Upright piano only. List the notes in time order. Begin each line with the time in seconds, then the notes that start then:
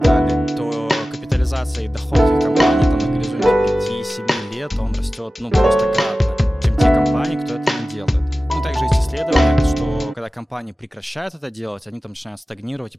0.01 D3 B3
0.05 E4 F#4
2.13 D3 B3
2.17 E4 A4
2.55 D3 C4
2.59 E4 F#4
3.39 G3 F#4
3.43 A4 B4
5.51 G3 F#4
5.56 A4 C5
5.64 C#5
6.78 D3 B3
6.82 F#4 E5
8.50 B5
8.76 A5
9.17 E5
9.30 D3 C4
9.35 F#4 E5